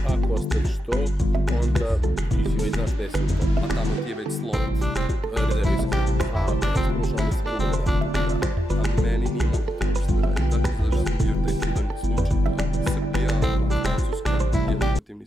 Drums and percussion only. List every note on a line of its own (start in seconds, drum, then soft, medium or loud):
0.08 kick loud
0.08 low conga medium
0.08 shaker medium
0.23 high bongo medium
0.36 low bongo medium
0.36 shaker medium
0.51 finger snap medium
0.51 cross-stick medium
0.51 shaker medium
0.64 kick medium
0.64 high bongo medium
0.64 shaker medium
0.92 finger snap medium
0.92 cross-stick medium
0.92 shaker medium
1.06 shaker medium
1.19 kick loud
1.19 low conga medium
1.19 shaker medium
1.35 low bongo medium
1.47 finger snap medium
1.47 cross-stick medium
1.47 low bongo medium
1.47 shaker medium
1.62 shaker medium
1.75 finger snap medium
1.75 kick medium
1.75 cross-stick medium
1.75 high bongo medium
1.75 low conga medium
1.75 shaker medium
1.90 mid tom loud
2.03 high bongo medium
2.03 shaker medium
2.17 finger snap medium
2.17 cross-stick medium
2.17 shaker medium
2.31 kick loud
2.31 low conga medium
2.31 shaker medium
2.46 high bongo medium
2.59 open hi-hat medium
2.59 low bongo medium
2.59 shaker medium
2.73 finger snap medium
2.73 cross-stick loud
2.73 shaker medium
2.87 kick medium
2.87 high bongo medium
2.87 shaker medium
3.14 finger snap medium
3.14 cross-stick medium
3.14 shaker medium
3.28 mid tom medium
3.28 low bongo medium
3.28 shaker medium
3.42 kick loud
3.42 low conga medium
3.42 shaker medium
3.57 low bongo medium
3.70 finger snap medium
3.70 cross-stick medium
3.70 low bongo medium
3.70 shaker medium
3.85 shaker medium
4.53 kick loud
4.53 low conga medium
4.53 shaker medium
4.68 high bongo medium
4.82 shaker medium
4.95 finger snap medium
4.95 cross-stick loud
4.95 shaker medium
5.09 kick medium
5.09 high bongo medium
5.09 shaker medium
5.36 finger snap medium
5.36 cross-stick medium
5.36 shaker medium
5.51 shaker medium
5.64 kick loud
5.64 low conga medium
5.64 shaker medium
5.79 low bongo medium
5.92 finger snap medium
5.92 cross-stick loud
5.92 low bongo medium
5.92 shaker medium
6.07 shaker medium
6.20 finger snap medium
6.20 kick medium
6.20 cross-stick loud
6.20 high bongo medium
6.20 low conga medium
6.20 shaker medium
6.35 mid tom loud
6.48 high bongo medium
6.48 shaker medium
6.62 finger snap medium
6.62 cross-stick loud
6.62 shaker medium
6.75 kick loud
6.75 low conga medium
6.75 shaker medium
6.90 high bongo medium
7.04 shaker medium
7.17 finger snap medium
7.17 cross-stick medium
7.17 shaker medium
7.31 kick medium
7.31 high bongo medium
7.31 shaker medium
7.59 shaker medium
7.73 shaker medium
7.86 kick loud
7.86 low conga medium
7.86 shaker medium
8.02 low bongo medium
8.14 finger snap medium
8.14 cross-stick medium
8.14 low bongo medium
8.14 shaker medium
8.29 shaker medium
8.42 finger snap medium
8.42 kick medium
8.42 cross-stick medium
8.42 high bongo medium
8.42 low conga medium
8.42 shaker medium
8.57 mid tom medium
8.70 high bongo medium
8.70 shaker medium
8.84 finger snap medium
8.84 cross-stick loud
8.84 shaker medium
8.97 kick loud
8.97 low conga medium
8.97 shaker medium
9.12 high bongo medium
9.26 shaker medium
9.40 finger snap medium
9.40 cross-stick medium
9.40 shaker medium
9.53 kick medium
9.53 high bongo medium
9.53 shaker medium
9.81 finger snap medium
9.81 cross-stick medium
9.81 shaker medium
9.95 shaker medium
10.08 kick loud
10.08 low conga medium
10.08 shaker medium
10.24 low bongo medium
10.36 finger snap medium
10.36 cross-stick loud
10.36 low bongo medium
10.36 shaker medium
10.51 shaker medium
10.64 finger snap medium
10.64 kick loud
10.64 cross-stick medium
10.64 high bongo medium
10.64 low conga medium
10.64 shaker medium
10.79 mid tom medium
10.92 high bongo medium
10.92 shaker medium
11.06 finger snap medium
11.06 cross-stick medium
11.06 shaker medium
11.20 kick loud
11.20 low conga medium
11.20 shaker medium
11.34 high bongo medium
11.48 open hi-hat medium
11.48 low bongo medium
11.48 shaker medium
11.62 finger snap medium
11.62 cross-stick loud
11.62 shaker medium
11.76 kick medium
11.76 high bongo medium
11.76 shaker medium
12.04 shaker medium
12.17 mid tom medium
12.17 low bongo medium
12.17 shaker medium
12.30 kick loud
12.30 low conga medium
12.30 shaker medium
12.46 low bongo medium
12.59 finger snap medium
12.59 cross-stick medium
12.59 low bongo medium
12.59 shaker medium
12.73 shaker medium
12.86 finger snap medium
12.86 kick medium
12.86 cross-stick loud
12.86 high bongo medium
12.86 low conga medium
12.86 shaker medium
13.14 finger snap medium
13.14 cross-stick loud
13.14 high bongo medium
13.14 shaker medium
13.28 finger snap medium
13.28 cross-stick loud
13.28 shaker medium
13.42 kick loud
13.42 low conga medium
13.42 shaker medium
13.57 high bongo medium
13.70 shaker medium
13.84 finger snap medium
13.84 cross-stick loud
13.84 shaker medium
13.98 kick medium
13.98 high bongo medium
13.98 shaker medium
14.25 finger snap medium
14.25 cross-stick medium
14.25 shaker medium
14.40 shaker medium
14.53 kick loud
14.53 low conga medium
14.53 shaker medium
14.69 low bongo medium
14.81 finger snap medium
14.81 cross-stick medium
14.81 low bongo medium
14.81 shaker medium
14.96 shaker medium